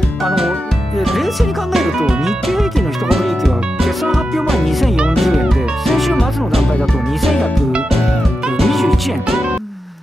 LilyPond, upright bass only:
\new Staff \with { instrumentName = "Upright bass" } { \clef bass \time 4/4 \key b \dorian \tempo 4 = 175 d,2 cis,4 d,4 | e,2 b,,2 | b,4 gis,4 fis,4 e,8 r8 | d,4 cis,4 b,,4 cis,4 |
d,4 b,,4 a,,4 b,,4 | cis,4 e,4 cis8 r8 bes,4 | b,4 gis,4 fis,4 d,4 | }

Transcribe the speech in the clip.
あの、冷静に考えると、日経平均の一株利益は、決算発表前2040円で、先週末の段階だと2121円。うん